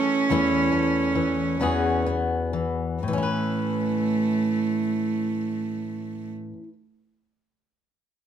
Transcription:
Already playing: steel-string acoustic guitar E3 A3 C#4 A4, cello C#4
0.30 steel-string acoustic guitar E2 E3 A3 E4 A4
0.72 steel-string acoustic guitar A3
1.15 steel-string acoustic guitar E3
1.60 steel-string acoustic guitar E2 E3 B3 F#4 G#4
2.06 steel-string acoustic guitar B3
2.53 steel-string acoustic guitar E3
3.03 steel-string acoustic guitar A2, cello A3
3.08 steel-string acoustic guitar E3
3.13 steel-string acoustic guitar C#4
3.18 steel-string acoustic guitar E4
3.23 steel-string acoustic guitar B4

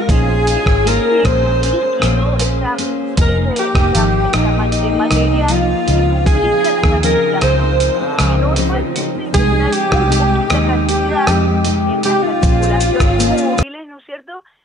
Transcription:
0.01 alto saxophone A#4
0.09 fingered electric bass A#1, steel-string acoustic guitar A#3 C#4 G#4 C5, alto saxophone G#4, kick, closed hi-hat
0.28 steel-string acoustic guitar C#4 G#4 C5
0.47 closed hi-hat
0.66 fingered electric bass G#1, steel-string acoustic guitar C#4 G#4 C5, kick, cross-stick
0.85 steel-string acoustic guitar A#3 C#4 G#4 C5, alto saxophone A#4, closed hi-hat
1.23 fingered electric bass A#1, steel-string acoustic guitar A#3 C#4 G#4 C5, alto saxophone C5, kick, cross-stick, closed hi-hat
1.43 steel-string acoustic guitar C#4 G#4 C5
1.63 closed hi-hat
1.81 steel-string acoustic guitar C#4 G#4 C5
1.99 fingered electric bass A#1, steel-string acoustic guitar A#3 C#4 G#4 C5, cross-stick, closed hi-hat
2.19 steel-string acoustic guitar C#4 G#4 C5
2.39 steel-string acoustic guitar A#3 C#4 G#4 C5, closed hi-hat
2.78 steel-string acoustic guitar A#3 C#4 G#4 C5, closed hi-hat
3.17 fingered electric bass F1, steel-string acoustic guitar F3 A#3 D#4 G#4, kick, closed hi-hat
3.21 alto saxophone A#4
3.36 steel-string acoustic guitar A#3 D#4 G#4
3.56 alto saxophone G4, closed hi-hat
3.75 fingered electric bass F1, steel-string acoustic guitar A#3 D#4 G#4, kick, cross-stick
3.95 fingered electric bass G#1, steel-string acoustic guitar F3 A#3 D#4, closed hi-hat
4.33 fingered electric bass A#1, steel-string acoustic guitar F3 A#3 D#4 G#4, alto saxophone D#4, cross-stick, closed hi-hat
4.52 steel-string acoustic guitar A#3 D#4 G#4
4.72 alto saxophone D#4, closed hi-hat
4.90 steel-string acoustic guitar A#3 D#4 G#4
5.09 fingered electric bass C2, steel-string acoustic guitar F3 A#3 D#4 G#4, cross-stick, closed hi-hat
5.29 steel-string acoustic guitar A#3 D#4 G#4
5.47 steel-string acoustic guitar F3 A#3 D#4 G#4, alto saxophone F4, closed hi-hat
5.87 fingered electric bass C#2, steel-string acoustic guitar C#3 F3 C4 D#4, closed hi-hat
6.25 steel-string acoustic guitar C#3 F3 C4 D#4, alto saxophone G#4, kick, closed hi-hat
6.43 steel-string acoustic guitar F3 C4 D#4
6.64 closed hi-hat
6.83 fingered electric bass D#2, steel-string acoustic guitar F3 C4 D#4, kick, cross-stick
7.02 steel-string acoustic guitar C#3 F3 C4 D#4, alto saxophone A#4, closed hi-hat
7.41 fingered electric bass C#2, steel-string acoustic guitar C#3 F3 C4 D#4, alto saxophone C5, cross-stick, closed hi-hat
7.61 steel-string acoustic guitar F3 C4 D#4
7.80 closed hi-hat
8.00 steel-string acoustic guitar F3 C4 D#4
8.18 fingered electric bass C#2, steel-string acoustic guitar C#3 F3 C4 D#4, cross-stick, closed hi-hat
8.37 steel-string acoustic guitar F3 C4 D#4
8.56 steel-string acoustic guitar C#3 F3 C4 D#4, closed hi-hat
8.95 steel-string acoustic guitar C#3 F3 C4 D#4, closed hi-hat
9.15 steel-string acoustic guitar F3 C4 D#4
9.33 fingered electric bass C2, steel-string acoustic guitar C3 G#3 D#4 G4, alto saxophone G#4, kick, closed hi-hat
9.51 steel-string acoustic guitar G#3 D#4 G4
9.72 alto saxophone G4, closed hi-hat
9.91 fingered electric bass C2, steel-string acoustic guitar G#3 D#4 G4, kick, cross-stick
10.09 steel-string acoustic guitar C3 G#3 D#4 G4, closed hi-hat
10.47 fingered electric bass D#2, steel-string acoustic guitar C3 G#3 D#4 G4, alto saxophone D#4, cross-stick, closed hi-hat
10.67 steel-string acoustic guitar G#3 D#4 G4
10.89 alto saxophone G4, closed hi-hat
11.08 steel-string acoustic guitar G#3 D#4 G4
11.27 fingered electric bass F2, steel-string acoustic guitar C3 G#3 D#4 G4, cross-stick, closed hi-hat
11.46 steel-string acoustic guitar G#3 D#4 G4
11.65 steel-string acoustic guitar C3 G#3 D#4 G4, closed hi-hat
12.03 steel-string acoustic guitar C3 G#3 D#4 G4, alto saxophone G4, closed hi-hat
12.23 steel-string acoustic guitar G#3 D#4 G4, alto saxophone F4
12.41 fingered electric bass A#1, steel-string acoustic guitar A#3 C#4 G#4 C5, kick, closed hi-hat, shaker
12.62 steel-string acoustic guitar C#4 G#4 C5, shaker
12.81 closed hi-hat, shaker
12.99 fingered electric bass G#1, steel-string acoustic guitar C#4 G#4 C5, kick, cross-stick, shaker
13.18 steel-string acoustic guitar A#3 C#4 G#4 C5, closed hi-hat, shaker
13.38 shaker
13.57 fingered electric bass A#1, steel-string acoustic guitar A#3 C#4 G#4 C5, kick, cross-stick, closed hi-hat, shaker

